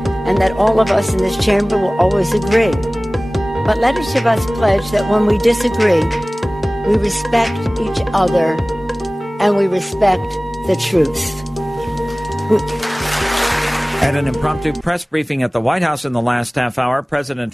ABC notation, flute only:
X:1
M:4/4
L:1/8
Q:1/4=146
K:Gm
V:1 name="Flute"
b4- b c'3 | b4 z3 g | b4- b c'3 | b8 |
b4- b c'3 | b4 z3 g | b4- b c'3 | b8 |
b4- b c'3 |]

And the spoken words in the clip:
and that all of us in this chamber will always agree. But let each of us pledge that when we disagree, we respect each other and we respect the truth. At an impromptu press briefing at the White House in the last half hour, President